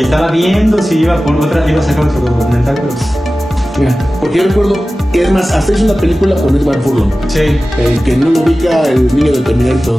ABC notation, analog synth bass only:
X:1
M:4/4
L:1/16
Q:"Swing 16ths" 1/4=121
K:Dphr
V:1 name="Analog synth bass" clef=bass
D,, z8 z D,, z2 D,,3- | D,,4- D,, z3 D,,4 A,,, z D,, z | G,,, z8 z G,,, z2 G,,,3 | E,,4- E,, z3 E,,,6 B,,,2 |
D,, z8 z D,, z2 D,,3 |]